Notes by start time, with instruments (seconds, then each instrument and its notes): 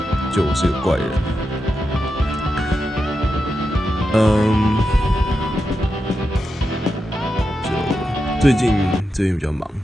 Already playing: overdriven electric guitar E3 A3 C4 E4, lead electric guitar E5
0.12 picked electric bass C2, overdriven electric guitar C3, kick, floor tom
0.38 picked electric bass C2, overdriven electric guitar E4, floor tom
0.52 floor tom
0.64 picked electric bass C2, overdriven electric guitar C4, kick, snare
0.90 picked electric bass C2, overdriven electric guitar G3, floor tom
1.16 picked electric bass A1, overdriven electric guitar E3, kick, floor tom
1.30 floor tom
1.42 picked electric bass C2, overdriven electric guitar G3
1.67 picked electric bass C#2, overdriven electric guitar E4, kick
1.82 floor tom
1.94 overdriven electric guitar C4, lead electric guitar D5, floor tom, mid tom
2.20 picked electric bass D2, overdriven electric guitar D3, lead electric guitar E5, kick, floor tom
2.45 picked electric bass D2, overdriven electric guitar F#4, floor tom
2.59 lead electric guitar F#5, floor tom
2.71 picked electric bass D2, overdriven electric guitar D4, kick, snare
2.97 picked electric bass D2, overdriven electric guitar A3, lead electric guitar E5, floor tom
3.23 picked electric bass C2, overdriven electric guitar E3, kick, floor tom
3.36 floor tom
3.49 picked electric bass D2, overdriven electric guitar A3
3.75 picked electric bass F#2, overdriven electric guitar F#4, lead electric guitar D5, kick
3.88 floor tom
4.01 overdriven electric guitar D4, lead electric guitar C5, floor tom, mid tom
4.26 picked electric bass E1, overdriven electric guitar E2, lead electric guitar B4, kick, floor tom
4.53 picked electric bass E1, overdriven electric guitar G4, floor tom
4.66 floor tom, mid tom
4.79 picked electric bass E1, overdriven electric guitar B3, lead electric guitar B4, kick, snare, mid tom
5.06 picked electric bass E1, overdriven electric guitar G3, floor tom
5.31 picked electric bass D2, overdriven electric guitar E3, kick, high tom
5.57 picked electric bass E1, overdriven electric guitar G3, snare
5.70 snare
5.83 picked electric bass B1, overdriven electric guitar G4, kick, mid tom
6.10 overdriven electric guitar B3, snare
6.23 floor tom
6.35 picked electric bass E1, kick, crash
6.61 picked electric bass E1, overdriven electric guitar E3 G3 B3 E4, kick
6.86 picked electric bass A1, snare, closed hi-hat
7.12 overdriven electric guitar E3 G3 B3 E4, lead electric guitar B4
7.39 picked electric bass E1, lead electric guitar A4, kick, closed hi-hat
7.64 picked electric bass E1, overdriven electric guitar E3 G3 B3 E4, lead electric guitar G4
7.90 picked electric bass C#2, lead electric guitar F#4, snare, closed hi-hat
8.16 picked electric bass D2, overdriven electric guitar D3 A3 D4 F#4
8.42 picked electric bass D2, kick, closed hi-hat
8.68 picked electric bass D2, overdriven electric guitar D3 A3 D4 F#4, kick
8.93 picked electric bass G2, snare, closed hi-hat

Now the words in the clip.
就我是个怪人。嗯，就最近最近比较忙。